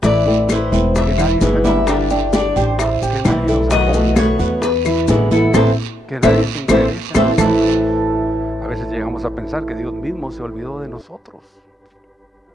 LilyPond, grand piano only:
\new Staff \with { instrumentName = "Grand piano" } { \time 4/4 \key a \minor \tempo 4 = 130 <e e'>8 <a a'>4 <b b'>4 <e e'>8 <gis gis'>8 <g g'>8~ | <g g'>8 <d' d''>4 <g' g''>8 <e' e''>8 <g' g''>4 <a a'>8 | <fis fis'>8 <a a'>4 <b b'>4 <e e'>8 <gis gis'>8 <e e'>8 | <c' e' a'>8 r4 <c' e' a'>8 r8 <c' e' a'>8 r8 <c' e' a'>8 |
<a e' a' c'' e'' a''>1~ | <a e' a' c'' e'' a''>1 | }